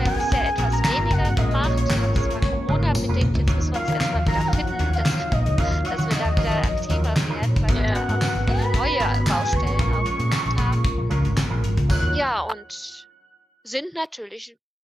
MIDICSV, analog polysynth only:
0, 0, Header, 1, 2, 480
1, 0, Start_track
1, 0, Key_signature, -6, "minor"
1, 0, Tempo, 526316
1, 1250, Time_signature, 4, 2, 24, 8
1, 13292, End_track
2, 0, Start_track
2, 0, Title_t, "Analog polysynth"
2, 0, Program_c, 0, 90
2, 0, Note_on_c, 0, 56, 73
2, 0, Note_on_c, 0, 59, 70
2, 0, Note_on_c, 0, 61, 74
2, 0, Note_on_c, 0, 66, 67
2, 0, Note_on_c, 0, 70, 93
2, 1210, Note_off_c, 0, 56, 0
2, 1212, Note_off_c, 0, 59, 0
2, 1214, Note_off_c, 0, 61, 0
2, 1216, Note_off_c, 0, 66, 0
2, 1244, Note_on_c, 0, 56, 66
2, 1247, Note_off_c, 0, 70, 0
2, 1249, Note_on_c, 0, 58, 62
2, 1252, Note_on_c, 0, 61, 61
2, 1256, Note_on_c, 0, 65, 66
2, 1259, Note_on_c, 0, 70, 78
2, 3131, Note_off_c, 0, 56, 0
2, 3133, Note_off_c, 0, 58, 0
2, 3135, Note_off_c, 0, 61, 0
2, 3137, Note_off_c, 0, 65, 0
2, 3138, Note_off_c, 0, 70, 0
2, 3165, Note_on_c, 0, 54, 79
2, 3170, Note_on_c, 0, 63, 72
2, 3175, Note_on_c, 0, 53, 73
2, 3179, Note_on_c, 0, 73, 89
2, 6971, Note_off_c, 0, 54, 0
2, 6974, Note_off_c, 0, 63, 0
2, 6976, Note_off_c, 0, 53, 0
2, 6978, Note_off_c, 0, 73, 0
2, 7002, Note_on_c, 0, 59, 81
2, 7006, Note_on_c, 0, 61, 68
2, 7011, Note_on_c, 0, 66, 70
2, 7016, Note_on_c, 0, 71, 92
2, 8890, Note_off_c, 0, 59, 0
2, 8892, Note_off_c, 0, 61, 0
2, 8894, Note_off_c, 0, 66, 0
2, 8897, Note_off_c, 0, 71, 0
2, 8925, Note_on_c, 0, 56, 65
2, 8930, Note_on_c, 0, 61, 60
2, 8935, Note_on_c, 0, 65, 61
2, 8940, Note_on_c, 0, 70, 76
2, 10811, Note_off_c, 0, 56, 0
2, 10814, Note_off_c, 0, 61, 0
2, 10816, Note_off_c, 0, 65, 0
2, 10819, Note_off_c, 0, 70, 0
2, 10851, Note_on_c, 0, 54, 84
2, 10851, Note_on_c, 0, 65, 73
2, 10852, Note_on_c, 0, 63, 74
2, 10852, Note_on_c, 0, 73, 98
2, 11074, Note_off_c, 0, 54, 0
2, 11074, Note_off_c, 0, 65, 0
2, 11075, Note_off_c, 0, 63, 0
2, 11075, Note_off_c, 0, 73, 0
2, 13292, End_track
0, 0, End_of_file